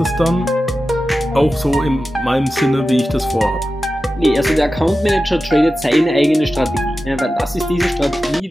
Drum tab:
HH |x-x-x-x-x--x--o-|x--x---x---xx-xx|x-x-x-x-xx-x--o-|x--x---x---xx-xx|
CP |----------x-----|--------x-------|----------x-----|--------x-------|
SD |------r---------|----------------|------r---------|----------------|

HH |x-x-x-x-x--x--o-|
CP |----------x-----|
SD |------r-----oooo|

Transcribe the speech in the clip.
es dann auch so in meinem Sinne, wie ich das vorhab. Nee, also der Account Manager tradet seine eigene Strategie, ne, weil das ist diese Strategie,